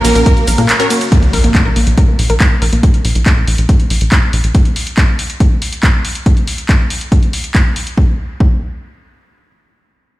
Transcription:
Already playing: C#3 F#3 A#3 A#4
0.04 A#1 A#3 C#4 F#4 A#4, open hi-hat, ride, shaker
0.15 A#1 A#4, closed hi-hat, shaker
0.26 A#3, kick, closed hi-hat, shaker
0.37 closed hi-hat, shaker
0.48 A#1 A#4, open hi-hat, ride, shaker
0.58 A#2 A#3, cross-stick, closed hi-hat, shaker
0.69 clap, closed hi-hat, shaker
0.80 C#4 F#4 A#4 C#5, closed hi-hat, shaker
0.90 A#3, open hi-hat, ride, shaker
1.01 closed hi-hat, shaker
1.12 A#3, kick, closed hi-hat, impact
1.23 closed hi-hat
1.33 A#1 A#4, open hi-hat
1.44 A#1 A#3, closed hi-hat
1.55 kick, clap, closed hi-hat
1.65 A#1 A#4
1.76 A#1 A#3, open hi-hat
1.87 A#1, closed hi-hat
1.97 A#4, kick, closed hi-hat
2.08 A#3
2.19 A#1, open hi-hat
2.30 A#1 A#4, closed hi-hat
2.40 A#3, kick, clap, closed hi-hat
2.62 A#1 A#4, open hi-hat
2.72 A#1 A#3, closed hi-hat
2.83 kick, closed hi-hat
2.94 closed hi-hat
3.05 A#1, open hi-hat
3.15 A#1, closed hi-hat
3.26 kick, clap, closed hi-hat
3.37 A#1
3.48 A#1, open hi-hat
3.58 A#1, closed hi-hat
3.69 kick, closed hi-hat
3.80 closed hi-hat
3.90 A#1, open hi-hat
4.01 A#1, closed hi-hat
4.12 kick, clap, closed hi-hat
4.33 A#1, open hi-hat
4.44 A#1, closed hi-hat
4.55 kick, closed hi-hat
4.65 closed hi-hat
4.76 open hi-hat
4.87 closed hi-hat
4.97 kick, clap, closed hi-hat
5.19 open hi-hat
5.30 closed hi-hat
5.40 kick, closed hi-hat
5.62 open hi-hat
5.73 closed hi-hat
5.83 kick, clap, closed hi-hat
6.05 open hi-hat
6.15 closed hi-hat
6.26 kick, closed hi-hat
6.37 closed hi-hat
6.47 open hi-hat
6.58 closed hi-hat
6.69 kick, clap, closed hi-hat
6.90 open hi-hat
7.01 closed hi-hat
7.12 kick, closed hi-hat
7.23 closed hi-hat
7.33 open hi-hat
7.44 closed hi-hat
7.55 kick, clap, closed hi-hat
7.76 open hi-hat
7.87 closed hi-hat
7.98 kick
8.40 kick

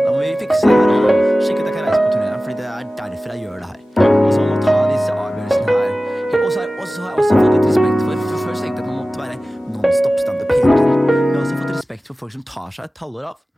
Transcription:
Already playing: C#3 F#3 B3 D#4 E4 G#4 C#5
0.50 D#5
0.63 G#3 B3 D#4
0.68 F#4 B4
1.04 C5
1.09 C#5
1.87 E5
1.92 D#5
3.97 G#2 F#3 B3
4.01 C#4 D#4 G#4 C#5
4.67 D#5
5.51 C#5
5.68 B4
6.33 A#4
7.18 G#4
7.30 G#2 F#3 B3 C#4
7.35 D#4 F#4
7.77 F#4
9.84 C#5
10.49 B4
10.63 C#3 F#3 B3
10.67 D#4 E4 G#4
11.09 A#4

